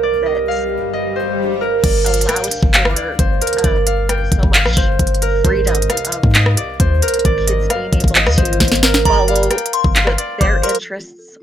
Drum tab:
CC |------------------------------------------------------------------------------------------------|x-----------------------------------------------------------------------------------------------|------------------------------------------------------------------------------------------------|------------------------------------------------------------------------------------------------|
HH |------------------------------------------------------------------------------------------------|x-----------x---x---x---x---x---x---x-----------x-----------x-----------x-----------x--x--x--x--|x-----------x-----------x-----------x-----------x-----------x-----------x---x---x---x-----------|x-----------x---x---x---x---x---x---x-----------x-----------x-----------x-----------x--x--x--x--|
CP |------------------------------------------------------------------------------------------------|------------------------------------------------x-----------------------------------------------|------------------------------------------------x-----------------------------------------------|------------------------------------------------x-----------------------------------------------|
SD |------------------------------------------------------------------------------------------------|------------------------r-----------------------------r-----------------------------------------|------------------------r-----------------------------r-----------------------------------------|------------------------r-----------------------------r-----------------------------------------|
BD |------------------------------------------------------------------------------------------------|o-----------------------------------------o-----------------------------o-----------------------|o-----------------------------------o-----o-----------------o-----------o-----------------------|o-----------------------------------------o-----------------------------o-----------------------|

CC |------------------------------------------------------------------------------------------------|------------------------------------------------------------------------------------------------|
HH |x-----------x-----------x-----------x---x---x---x-----------x---x---x---x---x---x---x-----------|x-----------x---x---x---x---x---x---x-----------x-----------x-----------x-----------x--x--x-----|
CP |------------------------------------------------x-----------------------------------------------|------------------------------------------------x-----------------------------------------------|
SD |------------------------r-----------------------------r-----------------o-----o-----o-----o-----|------------------------r-----------------------------r-----------------------------------------|
BD |o-----------------------------------o-----o-----------------o-----------o-----------------------|o-----------------------------------------o-----------------------------o-----------------------|